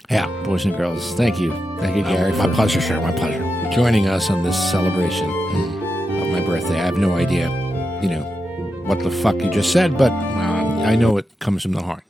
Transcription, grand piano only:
0.14 F2
0.41 C4
0.68 C5
0.96 F4
1.23 F2
1.50 D4
1.77 A#4
2.05 G4
2.32 E2
2.58 C4
2.85 C5
3.12 G4
3.39 F2
3.66 C4
3.93 C5
4.20 A4
4.47 F#2
4.74 D4
5.01 C5
5.28 A4
5.54 G2
5.81 F4 A#4
6.08 G2
6.36 E4 A#4
6.63 F2
6.91 F4 A4
7.18 C2
7.46 E4 A#4
7.74 F2
8.01 C4
8.30 A4
8.58 F4
8.85 F2
9.13 C4
9.41 A4
9.68 F4
9.95 F2
10.22 D4
10.50 A#4
10.77 G4
11.03 E2

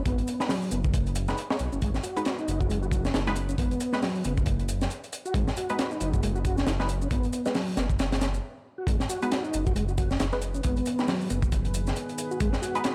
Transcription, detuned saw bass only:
0.06 G#1
0.72 F#1
1.60 B1
1.73 F#1
1.82 G#1
2.48 F#1
3.14 F#1
3.58 G#1
4.25 F#1
5.34 G#1
6.01 F#1
6.67 F#1
7.11 G#1
7.77 F#1
8.87 G#1
9.54 F#1
10.20 F#1
10.65 G#1
11.30 F#1
12.40 G#1

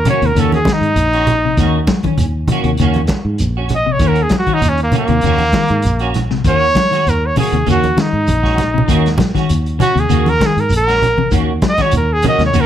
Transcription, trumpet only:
0.10 C#5
0.26 A#4
0.39 A4
0.55 G#4
0.73 D#4
3.75 D#5
3.92 C#5
4.08 A#4
4.23 G#4
4.39 F#4
4.53 D#4
4.69 C#4
4.83 A#3
4.98 A#3
6.48 C#5
7.09 A#4
7.26 C#5
7.39 G#4
7.70 F#4
8.01 D#4
9.82 F#4
9.99 G#4
10.29 A#4
10.46 G#4
10.60 A#4
10.77 A#4
11.69 D#5
11.82 C#5
11.97 A#4
12.13 G#4
12.28 D#5
12.46 C#5
12.61 A#4

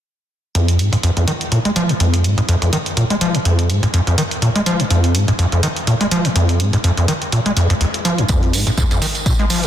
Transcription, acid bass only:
0.55 F2
0.79 G#2
0.93 G#2
1.03 F2
1.17 F2
1.28 D#3
1.52 A#2
1.65 G#3
1.76 F3
1.89 G#2
2.00 F2
2.24 G#2
2.38 G#2
2.49 F2
2.62 F2
2.73 D#3
2.97 A#2
3.10 G#3
3.21 F3
3.35 G#2
3.45 F2
3.70 G#2
3.83 G#2
3.94 F2
4.07 F2
4.18 D#3
4.42 A#2
4.55 G#3
4.66 F3
4.80 G#2
4.91 F2
5.15 G#2
5.28 G#2
5.39 F2
5.52 F2
5.63 D#3
5.87 A#2
6.01 G#3
6.11 F3
6.25 G#2
6.36 F2
6.60 G#2
6.73 G#2
6.84 F2
6.97 F2
7.08 D#3
7.32 A#2
7.46 G#3
7.57 F2
7.70 F2
7.81 D#2
8.05 F3
8.18 F2
8.29 F2
8.53 G#2
8.67 G#2
8.78 F2
8.91 F2
9.02 D#3
9.26 A#2
9.39 G#3
9.50 F3

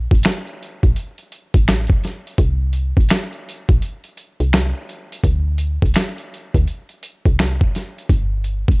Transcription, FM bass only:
0.11 A1
0.83 A#1
1.54 A1
2.39 C2
2.97 A1
3.69 A#1
4.40 C2
5.24 D2
5.82 C2
6.55 D2
7.26 C2
8.10 G1
8.69 F1

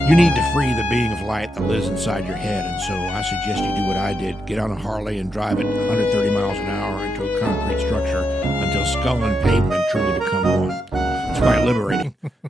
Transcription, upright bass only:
Already playing: C#2
1.58 F#1
3.55 G1
5.51 G#1
7.45 C#2
8.43 C#2
9.43 F#1
9.93 C#2
10.43 F#1
10.92 C#2
11.23 G#1
11.28 A1
11.34 A#1
11.39 B1
11.87 F#1

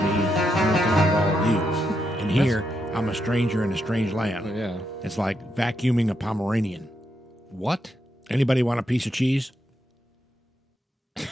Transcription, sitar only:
0.07 D#4
0.18 D#4
0.28 D#4
0.36 F3
0.47 D#4
0.55 F#3
0.65 D#4
0.74 F3
0.87 D#4
0.96 D#3

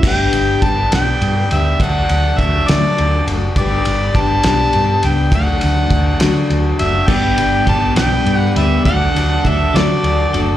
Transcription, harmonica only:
0.07 G5
0.64 A5
0.95 G5
1.52 E5
1.82 F#5
2.38 E5
2.68 D5
3.58 D5
4.17 A5
5.06 G5
5.35 F#5
6.79 E5
7.07 G5
7.68 A5
7.97 G5
8.37 F#5
8.56 E5
8.85 F#5
9.47 E5
9.76 D5

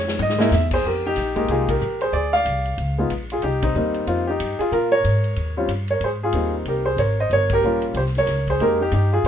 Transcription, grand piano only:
Already playing: C#5
0.22 D#5
0.38 G#3 A#3 D#4 E4
0.54 E5
0.73 G#4 C5
0.86 G4 A#4
1.06 D#4 G4
1.36 G#3 A#3 D#4 G4
1.51 F4 G#4
1.69 G4 A#4
2.02 G#4 C5
2.13 G#4 D5
2.33 D5 F5
2.98 G#3 B3 D#4 F4
3.32 F4 G#4
3.43 D#4 G4
3.63 C4 D#4
3.75 G3 A#3 C4 D#4
4.08 C4 F4
4.27 D#4 G4
4.59 F4 G#4
4.72 F4 A#4
4.92 A#4 C#5
5.57 G3 C4 C#4 F4
5.91 A#4 C#5
6.04 G#4 C5
6.23 F4 G#4
6.34 G3 A#3 C4 D#4
6.68 G4 A#4
6.85 G#4 C5
6.98 A#4 C#5
7.20 C5 D#5
7.33 A#4 C#5
7.53 G4 A#4
7.63 G3 A#3 C#4 F4
7.96 G4 C5
8.18 A#4 C#5
8.50 G#4 C5
8.61 G#3 A#3 D#4 G4 A#4
8.81 D#4 G4
8.93 D#4 G4
9.13 F4 G#4

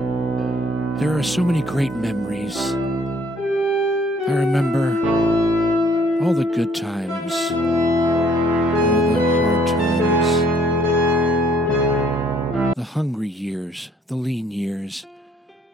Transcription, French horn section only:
Already playing: B3
2.55 E4
3.38 G4
4.19 F#4
4.60 E4
7.09 E4
7.29 E4
7.50 E4
8.73 G#4
9.16 B4
9.79 A4
9.99 G#4
10.83 G#4
11.66 G#4
12.52 E4

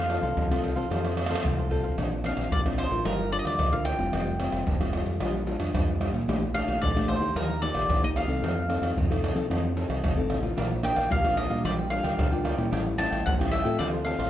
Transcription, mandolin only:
Already playing: F5
2.26 F5
2.52 D5
2.79 C5
3.05 A#4
3.32 D5
3.39 D#5
3.47 D5
3.73 F5
3.85 G5
6.54 F5
6.82 D5
7.08 C5
7.36 A#4
7.62 D5
8.04 D#5
8.17 F5
10.84 G5
11.12 F5
11.37 D#5
11.65 D5
11.90 F5
12.98 A5
13.26 F#5
13.51 E5
13.79 D5
14.05 F5

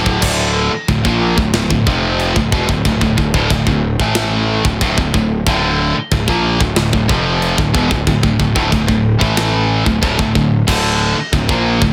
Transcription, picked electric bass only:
Already playing: D1
0.22 D1
0.72 muted picked electric bass stroke
0.88 D1
1.05 A#1
1.37 D1
1.54 D1
1.71 D1
1.86 F1
2.36 D1
2.52 E1
2.69 D1
2.85 D1
3.02 D1
3.18 D1
3.34 D1
3.50 D1
3.67 D1
3.99 A1
4.65 D1
4.81 D1
4.97 D1
5.14 D1
5.47 D1
5.96 muted picked electric bass stroke
6.11 D1
6.28 A#1
6.60 D1
6.77 D1
6.93 D1
7.09 F1
7.58 D1
7.74 E1
7.91 D1
8.07 D1
8.23 D1
8.40 D1
8.56 D1
8.72 D1
8.88 D1
9.21 A1
9.86 D1
10.02 D1
10.19 D1
10.35 D1
10.68 D1
11.15 muted picked electric bass stroke
11.32 D1
11.49 A#1
11.81 D1

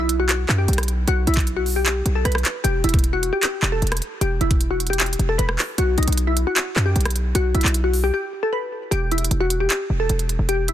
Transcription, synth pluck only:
0.00 E4
0.20 F#4
0.29 F#4
0.58 G4
1.08 F#4
1.27 E4
1.57 F#4
1.76 G4
1.86 G4
2.15 A4
2.25 B4
2.64 G4
2.84 E4
3.13 F#4
3.33 G4
3.43 G4
3.72 A4
4.21 G4
4.41 E4
4.71 F#4
4.90 G4
5.00 G4
5.29 A4
5.38 B4
5.78 F#4
5.98 D#4
6.27 E4
6.47 F#4
6.56 F#4
6.86 G4
7.35 F#4
7.55 E4
7.84 F#4
8.04 G4
8.14 G4
8.43 A4
8.53 B4
8.91 G4
9.12 E4
9.40 F#4
9.60 G4
9.71 G4
10.00 A4
10.49 G4
10.69 E4

